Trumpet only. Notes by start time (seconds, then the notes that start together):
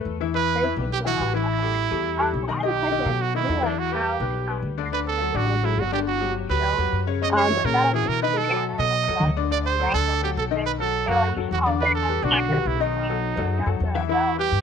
0.35 B4
0.92 G4
1.07 F#4
1.35 E4
2.64 G4
3.22 F#4
3.36 E4
3.65 D4
3.79 F#4
3.93 G4
4.93 B4
5.07 A4
5.37 F#4
5.65 E4
5.80 F#4
5.94 G4
6.07 F#4
6.51 B4
7.23 D#5
7.37 C#5
7.65 A#4
7.95 G#4
8.08 A#4
8.22 B4
8.37 A4
8.80 D#5
9.52 D5
9.66 C5
9.94 A4
10.24 G4
10.38 A4
10.66 B4
10.80 A4
11.09 F#4
11.53 F#4
11.81 B4
11.95 A4
12.24 F#4
12.67 E4
12.81 D#4
14.10 E4
14.39 G4